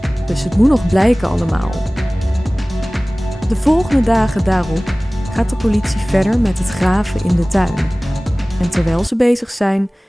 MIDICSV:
0, 0, Header, 1, 6, 480
1, 0, Start_track
1, 0, Key_signature, 3, "minor"
1, 0, Tempo, 483871
1, 516, Time_signature, 4, 2, 24, 8
1, 9000, End_track
2, 0, Start_track
2, 0, Title_t, "String section"
2, 0, Program_c, 0, 48
2, 0, Note_on_c, 0, 66, 77
2, 0, Note_on_c, 0, 76, 70
2, 0, Note_on_c, 0, 81, 71
2, 9000, Note_off_c, 0, 66, 0
2, 9000, Note_off_c, 0, 76, 0
2, 9000, Note_off_c, 0, 81, 0
2, 9000, End_track
3, 0, Start_track
3, 0, Title_t, "Ambient pad"
3, 0, Program_c, 1, 92
3, 0, Note_on_c, 1, 57, 79
3, 0, Note_on_c, 1, 66, 74
3, 0, Note_on_c, 1, 76, 87
3, 2421, Note_off_c, 1, 76, 0
3, 2438, Note_on_c, 1, 81, 89
3, 9000, Note_off_c, 1, 57, 0
3, 9000, Note_off_c, 1, 66, 0
3, 9000, Note_off_c, 1, 81, 0
3, 9000, End_track
4, 0, Start_track
4, 0, Title_t, "Acid bass"
4, 0, Program_c, 2, 38
4, 34, Note_on_c, 2, 49, 87
4, 105, Note_off_c, 2, 49, 0
4, 160, Note_on_c, 2, 42, 78
4, 224, Note_off_c, 2, 42, 0
4, 274, Note_on_c, 2, 49, 100
4, 379, Note_off_c, 2, 49, 0
4, 400, Note_on_c, 2, 49, 99
4, 439, Note_off_c, 2, 49, 0
4, 515, Note_on_c, 2, 42, 98
4, 642, Note_on_c, 2, 57, 104
4, 657, Note_off_c, 2, 42, 0
4, 680, Note_off_c, 2, 57, 0
4, 755, Note_on_c, 2, 54, 75
4, 860, Note_off_c, 2, 54, 0
4, 883, Note_on_c, 2, 42, 75
4, 945, Note_off_c, 2, 42, 0
4, 996, Note_on_c, 2, 54, 100
4, 1066, Note_off_c, 2, 54, 0
4, 1123, Note_on_c, 2, 42, 79
4, 1185, Note_off_c, 2, 42, 0
4, 1236, Note_on_c, 2, 42, 76
4, 1363, Note_on_c, 2, 45, 101
4, 1377, Note_off_c, 2, 42, 0
4, 1425, Note_off_c, 2, 45, 0
4, 1476, Note_on_c, 2, 54, 84
4, 1602, Note_on_c, 2, 57, 102
4, 1617, Note_off_c, 2, 54, 0
4, 1716, Note_on_c, 2, 30, 99
4, 1731, Note_off_c, 2, 57, 0
4, 1758, Note_off_c, 2, 30, 0
4, 1841, Note_on_c, 2, 30, 103
4, 1880, Note_off_c, 2, 30, 0
4, 1955, Note_on_c, 2, 54, 83
4, 2060, Note_off_c, 2, 54, 0
4, 2082, Note_on_c, 2, 42, 99
4, 2176, Note_off_c, 2, 42, 0
4, 2196, Note_on_c, 2, 42, 75
4, 2301, Note_off_c, 2, 42, 0
4, 2323, Note_on_c, 2, 54, 74
4, 2385, Note_off_c, 2, 54, 0
4, 2436, Note_on_c, 2, 42, 100
4, 2563, Note_on_c, 2, 57, 105
4, 2578, Note_off_c, 2, 42, 0
4, 2600, Note_off_c, 2, 57, 0
4, 2677, Note_on_c, 2, 54, 75
4, 2781, Note_off_c, 2, 54, 0
4, 2802, Note_on_c, 2, 54, 99
4, 2840, Note_off_c, 2, 54, 0
4, 2915, Note_on_c, 2, 54, 98
4, 2985, Note_off_c, 2, 54, 0
4, 3042, Note_on_c, 2, 42, 79
4, 3105, Note_off_c, 2, 42, 0
4, 3155, Note_on_c, 2, 42, 76
4, 3281, Note_on_c, 2, 45, 104
4, 3296, Note_off_c, 2, 42, 0
4, 3344, Note_off_c, 2, 45, 0
4, 3395, Note_on_c, 2, 54, 85
4, 3521, Note_on_c, 2, 57, 102
4, 3535, Note_off_c, 2, 54, 0
4, 3559, Note_off_c, 2, 57, 0
4, 3634, Note_on_c, 2, 40, 101
4, 3705, Note_off_c, 2, 40, 0
4, 3761, Note_on_c, 2, 42, 78
4, 3799, Note_off_c, 2, 42, 0
4, 3874, Note_on_c, 2, 49, 84
4, 3945, Note_off_c, 2, 49, 0
4, 4002, Note_on_c, 2, 42, 75
4, 4065, Note_off_c, 2, 42, 0
4, 4114, Note_on_c, 2, 49, 97
4, 4220, Note_off_c, 2, 49, 0
4, 4240, Note_on_c, 2, 49, 101
4, 4279, Note_off_c, 2, 49, 0
4, 4354, Note_on_c, 2, 42, 102
4, 4481, Note_on_c, 2, 57, 106
4, 4496, Note_off_c, 2, 42, 0
4, 4519, Note_off_c, 2, 57, 0
4, 4595, Note_on_c, 2, 54, 75
4, 4700, Note_off_c, 2, 54, 0
4, 4722, Note_on_c, 2, 54, 104
4, 4760, Note_off_c, 2, 54, 0
4, 4835, Note_on_c, 2, 54, 100
4, 4905, Note_off_c, 2, 54, 0
4, 4962, Note_on_c, 2, 42, 79
4, 5025, Note_off_c, 2, 42, 0
4, 5075, Note_on_c, 2, 42, 78
4, 5202, Note_on_c, 2, 45, 103
4, 5217, Note_off_c, 2, 42, 0
4, 5265, Note_off_c, 2, 45, 0
4, 5316, Note_on_c, 2, 54, 85
4, 5443, Note_on_c, 2, 57, 105
4, 5458, Note_off_c, 2, 54, 0
4, 5481, Note_off_c, 2, 57, 0
4, 5556, Note_on_c, 2, 40, 103
4, 5626, Note_off_c, 2, 40, 0
4, 5683, Note_on_c, 2, 42, 77
4, 5720, Note_off_c, 2, 42, 0
4, 5795, Note_on_c, 2, 49, 87
4, 5865, Note_off_c, 2, 49, 0
4, 5922, Note_on_c, 2, 42, 76
4, 5985, Note_off_c, 2, 42, 0
4, 6036, Note_on_c, 2, 49, 102
4, 6140, Note_off_c, 2, 49, 0
4, 6162, Note_on_c, 2, 49, 98
4, 6200, Note_off_c, 2, 49, 0
4, 6276, Note_on_c, 2, 42, 98
4, 6401, Note_on_c, 2, 57, 101
4, 6416, Note_off_c, 2, 42, 0
4, 6439, Note_off_c, 2, 57, 0
4, 6515, Note_on_c, 2, 54, 75
4, 6620, Note_off_c, 2, 54, 0
4, 6641, Note_on_c, 2, 54, 103
4, 6679, Note_off_c, 2, 54, 0
4, 6755, Note_on_c, 2, 54, 104
4, 6825, Note_off_c, 2, 54, 0
4, 6882, Note_on_c, 2, 42, 79
4, 6944, Note_off_c, 2, 42, 0
4, 6994, Note_on_c, 2, 42, 79
4, 7121, Note_on_c, 2, 45, 100
4, 7136, Note_off_c, 2, 42, 0
4, 7184, Note_off_c, 2, 45, 0
4, 7235, Note_on_c, 2, 54, 84
4, 7361, Note_on_c, 2, 57, 103
4, 7376, Note_off_c, 2, 54, 0
4, 7400, Note_off_c, 2, 57, 0
4, 7475, Note_on_c, 2, 40, 100
4, 7545, Note_off_c, 2, 40, 0
4, 7603, Note_on_c, 2, 42, 79
4, 7640, Note_off_c, 2, 42, 0
4, 7714, Note_on_c, 2, 49, 85
4, 7785, Note_off_c, 2, 49, 0
4, 7843, Note_on_c, 2, 42, 76
4, 7905, Note_off_c, 2, 42, 0
4, 7956, Note_on_c, 2, 49, 103
4, 8061, Note_off_c, 2, 49, 0
4, 8082, Note_on_c, 2, 49, 96
4, 8120, Note_off_c, 2, 49, 0
4, 8196, Note_on_c, 2, 42, 99
4, 8323, Note_on_c, 2, 57, 100
4, 8338, Note_off_c, 2, 42, 0
4, 8360, Note_off_c, 2, 57, 0
4, 8435, Note_on_c, 2, 54, 75
4, 8540, Note_off_c, 2, 54, 0
4, 8563, Note_on_c, 2, 54, 100
4, 8600, Note_off_c, 2, 54, 0
4, 8676, Note_on_c, 2, 54, 102
4, 8746, Note_off_c, 2, 54, 0
4, 8803, Note_on_c, 2, 42, 76
4, 8865, Note_off_c, 2, 42, 0
4, 8915, Note_on_c, 2, 42, 78
4, 9000, Note_off_c, 2, 42, 0
4, 9000, End_track
5, 0, Start_track
5, 0, Title_t, "Analog synth bass"
5, 0, Program_c, 3, 38
5, 276, Note_on_c, 3, 30, 79
5, 456, Note_off_c, 3, 30, 0
5, 756, Note_on_c, 3, 30, 99
5, 936, Note_off_c, 3, 30, 0
5, 1236, Note_on_c, 3, 30, 79
5, 1416, Note_off_c, 3, 30, 0
5, 1716, Note_on_c, 3, 30, 98
5, 1896, Note_off_c, 3, 30, 0
5, 2197, Note_on_c, 3, 37, 100
5, 2376, Note_off_c, 3, 37, 0
5, 2678, Note_on_c, 3, 30, 99
5, 2857, Note_off_c, 3, 30, 0
5, 3156, Note_on_c, 3, 30, 79
5, 3336, Note_off_c, 3, 30, 0
5, 3636, Note_on_c, 3, 30, 95
5, 3816, Note_off_c, 3, 30, 0
5, 4116, Note_on_c, 3, 30, 84
5, 4296, Note_off_c, 3, 30, 0
5, 4597, Note_on_c, 3, 30, 100
5, 4776, Note_off_c, 3, 30, 0
5, 5077, Note_on_c, 3, 30, 79
5, 5257, Note_off_c, 3, 30, 0
5, 5557, Note_on_c, 3, 30, 94
5, 5737, Note_off_c, 3, 30, 0
5, 6038, Note_on_c, 3, 30, 80
5, 6217, Note_off_c, 3, 30, 0
5, 6517, Note_on_c, 3, 30, 101
5, 6697, Note_off_c, 3, 30, 0
5, 6997, Note_on_c, 3, 30, 78
5, 7176, Note_off_c, 3, 30, 0
5, 7478, Note_on_c, 3, 30, 97
5, 7657, Note_off_c, 3, 30, 0
5, 7957, Note_on_c, 3, 30, 82
5, 8136, Note_off_c, 3, 30, 0
5, 8437, Note_on_c, 3, 30, 98
5, 8617, Note_off_c, 3, 30, 0
5, 8917, Note_on_c, 3, 30, 81
5, 9000, Note_off_c, 3, 30, 0
5, 9000, End_track
6, 0, Start_track
6, 0, Title_t, "Drums"
6, 36, Note_on_c, 9, 36, 122
6, 37, Note_on_c, 9, 42, 77
6, 38, Note_on_c, 9, 39, 119
6, 42, Note_on_c, 9, 82, 51
6, 135, Note_off_c, 9, 36, 0
6, 136, Note_off_c, 9, 42, 0
6, 137, Note_off_c, 9, 39, 0
6, 141, Note_off_c, 9, 82, 0
6, 164, Note_on_c, 9, 42, 52
6, 169, Note_on_c, 9, 82, 32
6, 263, Note_off_c, 9, 42, 0
6, 269, Note_off_c, 9, 82, 0
6, 277, Note_on_c, 9, 46, 110
6, 376, Note_off_c, 9, 46, 0
6, 403, Note_on_c, 9, 42, 35
6, 409, Note_on_c, 9, 82, 64
6, 503, Note_off_c, 9, 42, 0
6, 508, Note_off_c, 9, 82, 0
6, 516, Note_on_c, 9, 36, 119
6, 517, Note_on_c, 9, 42, 75
6, 522, Note_on_c, 9, 82, 53
6, 615, Note_off_c, 9, 36, 0
6, 616, Note_off_c, 9, 42, 0
6, 621, Note_off_c, 9, 82, 0
6, 644, Note_on_c, 9, 42, 49
6, 649, Note_on_c, 9, 82, 32
6, 743, Note_off_c, 9, 42, 0
6, 748, Note_off_c, 9, 82, 0
6, 756, Note_on_c, 9, 46, 107
6, 856, Note_off_c, 9, 46, 0
6, 888, Note_on_c, 9, 82, 65
6, 987, Note_off_c, 9, 82, 0
6, 996, Note_on_c, 9, 36, 116
6, 997, Note_on_c, 9, 42, 73
6, 998, Note_on_c, 9, 39, 116
6, 1002, Note_on_c, 9, 82, 51
6, 1095, Note_off_c, 9, 36, 0
6, 1096, Note_off_c, 9, 42, 0
6, 1097, Note_off_c, 9, 39, 0
6, 1101, Note_off_c, 9, 82, 0
6, 1123, Note_on_c, 9, 46, 62
6, 1128, Note_on_c, 9, 82, 32
6, 1222, Note_off_c, 9, 46, 0
6, 1227, Note_off_c, 9, 82, 0
6, 1236, Note_on_c, 9, 46, 104
6, 1335, Note_off_c, 9, 46, 0
6, 1368, Note_on_c, 9, 82, 62
6, 1468, Note_off_c, 9, 82, 0
6, 1476, Note_on_c, 9, 36, 123
6, 1477, Note_on_c, 9, 42, 72
6, 1482, Note_on_c, 9, 82, 52
6, 1575, Note_off_c, 9, 36, 0
6, 1576, Note_off_c, 9, 42, 0
6, 1581, Note_off_c, 9, 82, 0
6, 1603, Note_on_c, 9, 42, 50
6, 1608, Note_on_c, 9, 82, 33
6, 1702, Note_off_c, 9, 42, 0
6, 1708, Note_off_c, 9, 82, 0
6, 1716, Note_on_c, 9, 46, 106
6, 1816, Note_off_c, 9, 46, 0
6, 1842, Note_on_c, 9, 36, 62
6, 1843, Note_on_c, 9, 42, 34
6, 1848, Note_on_c, 9, 82, 63
6, 1942, Note_off_c, 9, 36, 0
6, 1943, Note_off_c, 9, 42, 0
6, 1948, Note_off_c, 9, 82, 0
6, 1956, Note_on_c, 9, 36, 117
6, 1957, Note_on_c, 9, 42, 73
6, 1958, Note_on_c, 9, 39, 115
6, 1962, Note_on_c, 9, 82, 52
6, 2055, Note_off_c, 9, 36, 0
6, 2056, Note_off_c, 9, 42, 0
6, 2057, Note_off_c, 9, 39, 0
6, 2061, Note_off_c, 9, 82, 0
6, 2083, Note_on_c, 9, 42, 50
6, 2088, Note_on_c, 9, 82, 33
6, 2182, Note_off_c, 9, 42, 0
6, 2188, Note_off_c, 9, 82, 0
6, 2196, Note_on_c, 9, 46, 108
6, 2295, Note_off_c, 9, 46, 0
6, 2323, Note_on_c, 9, 42, 34
6, 2328, Note_on_c, 9, 82, 62
6, 2422, Note_off_c, 9, 42, 0
6, 2427, Note_off_c, 9, 82, 0
6, 2436, Note_on_c, 9, 36, 117
6, 2437, Note_on_c, 9, 42, 74
6, 2442, Note_on_c, 9, 82, 55
6, 2535, Note_off_c, 9, 36, 0
6, 2536, Note_off_c, 9, 42, 0
6, 2541, Note_off_c, 9, 82, 0
6, 2564, Note_on_c, 9, 38, 88
6, 2564, Note_on_c, 9, 42, 51
6, 2569, Note_on_c, 9, 82, 33
6, 2663, Note_off_c, 9, 38, 0
6, 2663, Note_off_c, 9, 42, 0
6, 2668, Note_off_c, 9, 82, 0
6, 2676, Note_on_c, 9, 46, 108
6, 2776, Note_off_c, 9, 46, 0
6, 2803, Note_on_c, 9, 38, 63
6, 2808, Note_on_c, 9, 82, 65
6, 2902, Note_off_c, 9, 38, 0
6, 2907, Note_off_c, 9, 82, 0
6, 2916, Note_on_c, 9, 36, 116
6, 2916, Note_on_c, 9, 42, 75
6, 2917, Note_on_c, 9, 39, 109
6, 2921, Note_on_c, 9, 82, 55
6, 3015, Note_off_c, 9, 36, 0
6, 3015, Note_off_c, 9, 42, 0
6, 3017, Note_off_c, 9, 39, 0
6, 3020, Note_off_c, 9, 82, 0
6, 3043, Note_on_c, 9, 42, 49
6, 3048, Note_on_c, 9, 82, 34
6, 3142, Note_off_c, 9, 42, 0
6, 3147, Note_off_c, 9, 82, 0
6, 3156, Note_on_c, 9, 46, 106
6, 3255, Note_off_c, 9, 46, 0
6, 3288, Note_on_c, 9, 82, 67
6, 3387, Note_off_c, 9, 82, 0
6, 3396, Note_on_c, 9, 36, 119
6, 3396, Note_on_c, 9, 42, 71
6, 3401, Note_on_c, 9, 82, 54
6, 3495, Note_off_c, 9, 36, 0
6, 3495, Note_off_c, 9, 42, 0
6, 3500, Note_off_c, 9, 82, 0
6, 3523, Note_on_c, 9, 42, 53
6, 3528, Note_on_c, 9, 82, 34
6, 3622, Note_off_c, 9, 42, 0
6, 3627, Note_off_c, 9, 82, 0
6, 3637, Note_on_c, 9, 38, 61
6, 3637, Note_on_c, 9, 46, 103
6, 3736, Note_off_c, 9, 38, 0
6, 3736, Note_off_c, 9, 46, 0
6, 3763, Note_on_c, 9, 42, 34
6, 3768, Note_on_c, 9, 82, 65
6, 3862, Note_off_c, 9, 42, 0
6, 3867, Note_off_c, 9, 82, 0
6, 3875, Note_on_c, 9, 36, 116
6, 3876, Note_on_c, 9, 42, 73
6, 3878, Note_on_c, 9, 39, 109
6, 3882, Note_on_c, 9, 82, 55
6, 3975, Note_off_c, 9, 36, 0
6, 3976, Note_off_c, 9, 42, 0
6, 3977, Note_off_c, 9, 39, 0
6, 3981, Note_off_c, 9, 82, 0
6, 4002, Note_on_c, 9, 42, 50
6, 4007, Note_on_c, 9, 82, 34
6, 4102, Note_off_c, 9, 42, 0
6, 4107, Note_off_c, 9, 82, 0
6, 4116, Note_on_c, 9, 38, 62
6, 4116, Note_on_c, 9, 46, 105
6, 4215, Note_off_c, 9, 38, 0
6, 4215, Note_off_c, 9, 46, 0
6, 4243, Note_on_c, 9, 42, 35
6, 4248, Note_on_c, 9, 82, 67
6, 4342, Note_off_c, 9, 42, 0
6, 4347, Note_off_c, 9, 82, 0
6, 4355, Note_on_c, 9, 36, 114
6, 4356, Note_on_c, 9, 42, 76
6, 4361, Note_on_c, 9, 82, 56
6, 4454, Note_off_c, 9, 36, 0
6, 4455, Note_off_c, 9, 42, 0
6, 4460, Note_off_c, 9, 82, 0
6, 4482, Note_on_c, 9, 38, 85
6, 4482, Note_on_c, 9, 42, 53
6, 4487, Note_on_c, 9, 82, 35
6, 4581, Note_off_c, 9, 38, 0
6, 4581, Note_off_c, 9, 42, 0
6, 4586, Note_off_c, 9, 82, 0
6, 4595, Note_on_c, 9, 46, 101
6, 4694, Note_off_c, 9, 46, 0
6, 4721, Note_on_c, 9, 38, 60
6, 4726, Note_on_c, 9, 82, 69
6, 4820, Note_off_c, 9, 38, 0
6, 4826, Note_off_c, 9, 82, 0
6, 4835, Note_on_c, 9, 36, 115
6, 4835, Note_on_c, 9, 42, 76
6, 4837, Note_on_c, 9, 39, 113
6, 4840, Note_on_c, 9, 82, 58
6, 4934, Note_off_c, 9, 36, 0
6, 4935, Note_off_c, 9, 42, 0
6, 4936, Note_off_c, 9, 39, 0
6, 4940, Note_off_c, 9, 82, 0
6, 4962, Note_on_c, 9, 46, 58
6, 4968, Note_on_c, 9, 82, 34
6, 5062, Note_off_c, 9, 46, 0
6, 5067, Note_off_c, 9, 82, 0
6, 5076, Note_on_c, 9, 46, 99
6, 5175, Note_off_c, 9, 46, 0
6, 5208, Note_on_c, 9, 82, 67
6, 5308, Note_off_c, 9, 82, 0
6, 5315, Note_on_c, 9, 36, 114
6, 5316, Note_on_c, 9, 42, 74
6, 5321, Note_on_c, 9, 82, 55
6, 5415, Note_off_c, 9, 36, 0
6, 5416, Note_off_c, 9, 42, 0
6, 5421, Note_off_c, 9, 82, 0
6, 5443, Note_on_c, 9, 42, 53
6, 5448, Note_on_c, 9, 82, 35
6, 5542, Note_off_c, 9, 42, 0
6, 5547, Note_off_c, 9, 82, 0
6, 5556, Note_on_c, 9, 38, 62
6, 5556, Note_on_c, 9, 46, 101
6, 5655, Note_off_c, 9, 38, 0
6, 5655, Note_off_c, 9, 46, 0
6, 5682, Note_on_c, 9, 36, 58
6, 5683, Note_on_c, 9, 42, 35
6, 5688, Note_on_c, 9, 82, 67
6, 5782, Note_off_c, 9, 36, 0
6, 5782, Note_off_c, 9, 42, 0
6, 5787, Note_off_c, 9, 82, 0
6, 5796, Note_on_c, 9, 36, 115
6, 5796, Note_on_c, 9, 42, 77
6, 5798, Note_on_c, 9, 39, 114
6, 5801, Note_on_c, 9, 82, 58
6, 5895, Note_off_c, 9, 36, 0
6, 5895, Note_off_c, 9, 42, 0
6, 5897, Note_off_c, 9, 39, 0
6, 5901, Note_off_c, 9, 82, 0
6, 5923, Note_on_c, 9, 42, 52
6, 5929, Note_on_c, 9, 82, 35
6, 6023, Note_off_c, 9, 42, 0
6, 6028, Note_off_c, 9, 82, 0
6, 6036, Note_on_c, 9, 38, 61
6, 6036, Note_on_c, 9, 46, 99
6, 6136, Note_off_c, 9, 38, 0
6, 6136, Note_off_c, 9, 46, 0
6, 6163, Note_on_c, 9, 42, 36
6, 6168, Note_on_c, 9, 82, 71
6, 6262, Note_off_c, 9, 42, 0
6, 6268, Note_off_c, 9, 82, 0
6, 6276, Note_on_c, 9, 36, 110
6, 6276, Note_on_c, 9, 42, 80
6, 6281, Note_on_c, 9, 82, 58
6, 6375, Note_off_c, 9, 36, 0
6, 6375, Note_off_c, 9, 42, 0
6, 6380, Note_off_c, 9, 82, 0
6, 6402, Note_on_c, 9, 38, 81
6, 6402, Note_on_c, 9, 42, 54
6, 6408, Note_on_c, 9, 82, 35
6, 6502, Note_off_c, 9, 38, 0
6, 6502, Note_off_c, 9, 42, 0
6, 6507, Note_off_c, 9, 82, 0
6, 6515, Note_on_c, 9, 46, 102
6, 6615, Note_off_c, 9, 46, 0
6, 6643, Note_on_c, 9, 38, 59
6, 6648, Note_on_c, 9, 82, 73
6, 6742, Note_off_c, 9, 38, 0
6, 6747, Note_off_c, 9, 82, 0
6, 6756, Note_on_c, 9, 36, 112
6, 6756, Note_on_c, 9, 42, 81
6, 6757, Note_on_c, 9, 39, 113
6, 6761, Note_on_c, 9, 82, 59
6, 6855, Note_off_c, 9, 36, 0
6, 6855, Note_off_c, 9, 42, 0
6, 6857, Note_off_c, 9, 39, 0
6, 6860, Note_off_c, 9, 82, 0
6, 6883, Note_on_c, 9, 42, 53
6, 6888, Note_on_c, 9, 82, 34
6, 6982, Note_off_c, 9, 42, 0
6, 6987, Note_off_c, 9, 82, 0
6, 6996, Note_on_c, 9, 46, 100
6, 7095, Note_off_c, 9, 46, 0
6, 7129, Note_on_c, 9, 82, 71
6, 7228, Note_off_c, 9, 82, 0
6, 7236, Note_on_c, 9, 36, 113
6, 7237, Note_on_c, 9, 42, 78
6, 7242, Note_on_c, 9, 82, 56
6, 7335, Note_off_c, 9, 36, 0
6, 7336, Note_off_c, 9, 42, 0
6, 7341, Note_off_c, 9, 82, 0
6, 7364, Note_on_c, 9, 42, 57
6, 7369, Note_on_c, 9, 82, 37
6, 7463, Note_off_c, 9, 42, 0
6, 7468, Note_off_c, 9, 82, 0
6, 7477, Note_on_c, 9, 38, 58
6, 7477, Note_on_c, 9, 46, 100
6, 7576, Note_off_c, 9, 38, 0
6, 7576, Note_off_c, 9, 46, 0
6, 7604, Note_on_c, 9, 42, 36
6, 7609, Note_on_c, 9, 82, 69
6, 7703, Note_off_c, 9, 42, 0
6, 7708, Note_off_c, 9, 82, 0
6, 7716, Note_on_c, 9, 36, 113
6, 7717, Note_on_c, 9, 42, 81
6, 7718, Note_on_c, 9, 39, 114
6, 7722, Note_on_c, 9, 82, 58
6, 7815, Note_off_c, 9, 36, 0
6, 7816, Note_off_c, 9, 42, 0
6, 7817, Note_off_c, 9, 39, 0
6, 7821, Note_off_c, 9, 82, 0
6, 7843, Note_on_c, 9, 42, 53
6, 7848, Note_on_c, 9, 82, 35
6, 7942, Note_off_c, 9, 42, 0
6, 7947, Note_off_c, 9, 82, 0
6, 7956, Note_on_c, 9, 38, 57
6, 7956, Note_on_c, 9, 46, 103
6, 8055, Note_off_c, 9, 38, 0
6, 8055, Note_off_c, 9, 46, 0
6, 8083, Note_on_c, 9, 42, 37
6, 8088, Note_on_c, 9, 82, 70
6, 8182, Note_off_c, 9, 42, 0
6, 8187, Note_off_c, 9, 82, 0
6, 8196, Note_on_c, 9, 36, 113
6, 8196, Note_on_c, 9, 42, 83
6, 8201, Note_on_c, 9, 82, 56
6, 8295, Note_off_c, 9, 36, 0
6, 8295, Note_off_c, 9, 42, 0
6, 8300, Note_off_c, 9, 82, 0
6, 8323, Note_on_c, 9, 38, 82
6, 8323, Note_on_c, 9, 42, 55
6, 8324, Note_on_c, 9, 39, 39
6, 8328, Note_on_c, 9, 82, 36
6, 8422, Note_off_c, 9, 38, 0
6, 8422, Note_off_c, 9, 42, 0
6, 8423, Note_off_c, 9, 39, 0
6, 8427, Note_off_c, 9, 82, 0
6, 8436, Note_on_c, 9, 46, 99
6, 8535, Note_off_c, 9, 46, 0
6, 8563, Note_on_c, 9, 38, 60
6, 8563, Note_on_c, 9, 42, 38
6, 8568, Note_on_c, 9, 82, 68
6, 8662, Note_off_c, 9, 38, 0
6, 8662, Note_off_c, 9, 42, 0
6, 8667, Note_off_c, 9, 82, 0
6, 8675, Note_on_c, 9, 36, 109
6, 8676, Note_on_c, 9, 42, 80
6, 8677, Note_on_c, 9, 39, 119
6, 8681, Note_on_c, 9, 82, 58
6, 8775, Note_off_c, 9, 36, 0
6, 8775, Note_off_c, 9, 42, 0
6, 8776, Note_off_c, 9, 39, 0
6, 8780, Note_off_c, 9, 82, 0
6, 8802, Note_on_c, 9, 38, 35
6, 8802, Note_on_c, 9, 46, 59
6, 8807, Note_on_c, 9, 82, 35
6, 8901, Note_off_c, 9, 38, 0
6, 8901, Note_off_c, 9, 46, 0
6, 8906, Note_off_c, 9, 82, 0
6, 8915, Note_on_c, 9, 46, 100
6, 9000, Note_off_c, 9, 46, 0
6, 9000, End_track
0, 0, End_of_file